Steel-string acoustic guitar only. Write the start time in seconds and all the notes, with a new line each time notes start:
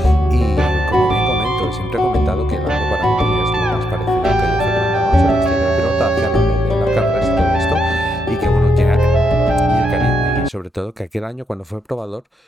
0.05 D3 F#4
0.41 C4
0.57 D3
0.94 F#4
1.10 D3
1.63 D3
1.98 F#4
2.14 D3 F#4
2.51 C4
2.67 D3
3.03 F#4
3.20 D3
3.72 D3
4.07 F#4
4.24 A2 G4
4.60 G3
4.76 A2
5.13 C#4
5.30 A2
5.82 A2
6.17 G4
6.34 A2 G4
6.70 G3
6.87 A2
7.22 C#4
7.38 A2
7.90 A2
8.27 G4
8.42 E2 G#4
8.78 G#3
8.94 E2
9.31 D4
9.46 E2
10.00 B2
10.36 C#3